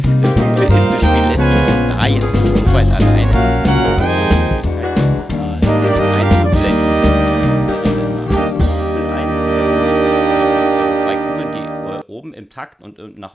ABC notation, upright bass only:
X:1
M:4/4
L:1/8
Q:"Swing" 1/4=182
K:Eb
V:1 name="Upright bass" clef=bass
C,2 B,,2 G,, z E,,2 | _D,,2 B,,,2 A,,,2 G,,,2 | _G,,,2 A,,,2 B,,,2 (3_D,, B,,, G,,, | F,,2 E,, z =E,,2 _D,, z |
E,,2 A,,2 G,,2 F,,2 | E,,2 D,,2 C,, z B,,,2 | E,, E,,6- E,,- | E,,8 |]